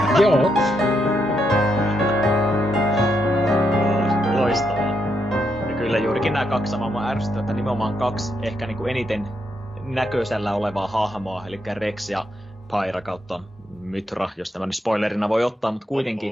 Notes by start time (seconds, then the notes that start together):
Already playing: G#1 G#2 D#3 C4 D#4 G#4 A#4 C5 F5 G5 G#5 A#5 C#6
0.08 C2 C3 D#5 C6
0.34 D#3 G#3 D#4
0.44 A#5
0.56 D#3 G#3 D#4 C5 G#5
0.79 C2 C3 G#4 D#5
1.05 D#3 G#3 D#4
1.28 D#3 G#3 D#4
1.38 C#5
1.50 G#1 G#2 D#4 C5
1.77 D#3 G#3 D#4
1.99 D#3 G#3 D#4 F4 C#5
2.23 G#1 G#2 G#4 D#5
2.51 D#3 G#3 D#4
2.74 D#3 G#3 D#4 G#4 F5
2.97 G#1 G#2 F4 C#5
3.23 F3 G#3 C#4
3.35 F5
3.47 F3 G#3 C#4 G4 D#5
3.72 G#1 G#2 G#4 F5
3.99 F3 G#3 C#4
4.10 G#5
4.23 F3 G#3 C#4 A#4 G5
4.47 G#1 F5
4.51 G#2 G#4
4.76 D#3 G#3 C4 G#4 D#5
5.05 D#3 G#3 C4
5.31 D#1 D#2 D#4 C5
5.61 D#3 G3 C#4
5.89 D#3 G3 C#4 A#4
6.04 G4
6.20 G#1 G#2 C4 G#4
6.52 D#3 G#3 C4
6.84 D#3 G#3 C4
7.14 G#1 G#2
7.47 D#3 G#3 C4
7.81 D#3 G#3 C4
8.13 G#1 D#2
9.98 G#4 C5
10.02 D#5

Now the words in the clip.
Joo. oh god, loistavaa. Ja kyllä juurikin nämä kaksi samaa mua ärsyttää, että nimenomaan kaksi ehkä niin kuin eniten näköisellä olevaa hahmoa, eli Rex ja Pyra kautta Mytra, jos tämä nyt spoilerina voi ottaa, mutta kuitenkin.